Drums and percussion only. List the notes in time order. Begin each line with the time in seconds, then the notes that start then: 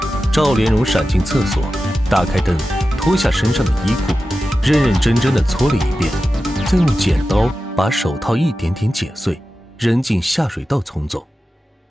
0.02 open hi-hat, ride, high woodblock
0.13 closed hi-hat
0.23 kick, closed hi-hat
0.34 closed hi-hat
0.45 open hi-hat, ride
0.56 closed hi-hat, high woodblock
0.66 kick, clap, closed hi-hat
0.77 closed hi-hat
0.88 open hi-hat, ride
0.98 closed hi-hat, high woodblock
1.09 kick, closed hi-hat
1.20 closed hi-hat
1.31 open hi-hat, ride, high woodblock
1.41 closed hi-hat
1.52 kick, clap, closed hi-hat
1.63 closed hi-hat
1.73 open hi-hat, ride, high woodblock
1.84 closed hi-hat
1.95 kick, closed hi-hat
2.06 closed hi-hat
2.16 open hi-hat, ride, high woodblock
2.27 closed hi-hat
2.38 kick, clap, closed hi-hat
2.48 closed hi-hat, high woodblock
2.59 open hi-hat, ride
2.70 closed hi-hat
2.81 kick, closed hi-hat
2.91 closed hi-hat, high woodblock
3.02 open hi-hat, ride
3.13 closed hi-hat
3.23 kick, clap, closed hi-hat
3.34 closed hi-hat, high woodblock
3.45 open hi-hat, ride
3.56 closed hi-hat
3.66 kick, closed hi-hat, high woodblock
3.77 closed hi-hat
3.88 open hi-hat, ride
3.98 closed hi-hat
4.09 kick, clap, closed hi-hat, high woodblock
4.20 closed hi-hat
4.31 open hi-hat, ride
4.41 closed hi-hat
4.52 kick, closed hi-hat, high woodblock
4.63 closed hi-hat
4.73 open hi-hat, ride
4.84 closed hi-hat, high woodblock
4.95 kick, clap, closed hi-hat
5.06 closed hi-hat
5.16 open hi-hat, ride
5.27 closed hi-hat, high woodblock
5.38 kick, closed hi-hat
5.48 closed hi-hat
5.59 open hi-hat, ride
5.70 closed hi-hat, high woodblock
5.81 kick, clap, closed hi-hat
5.91 closed hi-hat
6.02 open hi-hat, ride, high woodblock
6.13 closed hi-hat
6.23 kick, closed hi-hat
6.34 closed hi-hat
6.45 open hi-hat, ride, high woodblock
6.56 closed hi-hat
6.66 kick, clap, closed hi-hat
6.77 closed hi-hat
6.88 open hi-hat, ride, high woodblock
6.98 closed hi-hat
7.09 kick
7.31 kick